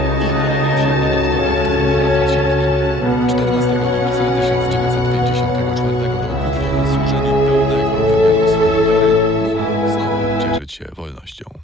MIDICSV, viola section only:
0, 0, Header, 1, 2, 480
1, 0, Start_track
1, 0, Tempo, 826446
1, 1750, Time_signature, 4, 2, 24, 8
1, 2710, Tempo, 817439
1, 6191, End_track
2, 0, Start_track
2, 0, Title_t, "Viola section"
2, 0, Program_c, 0, 48
2, 0, Note_on_c, 0, 63, 98
2, 794, Note_off_c, 0, 63, 0
2, 797, Note_on_c, 0, 61, 114
2, 1732, Note_off_c, 0, 61, 0
2, 1750, Note_on_c, 0, 59, 93
2, 2218, Note_off_c, 0, 59, 0
2, 2228, Note_on_c, 0, 61, 96
2, 2950, Note_off_c, 0, 61, 0
2, 3659, Note_on_c, 0, 64, 91
2, 4115, Note_off_c, 0, 64, 0
2, 4143, Note_on_c, 0, 68, 102
2, 4617, Note_off_c, 0, 68, 0
2, 4629, Note_on_c, 0, 69, 113
2, 5585, Note_on_c, 0, 64, 86
2, 5590, Note_off_c, 0, 69, 0
2, 6191, Note_off_c, 0, 64, 0
2, 6191, End_track
0, 0, End_of_file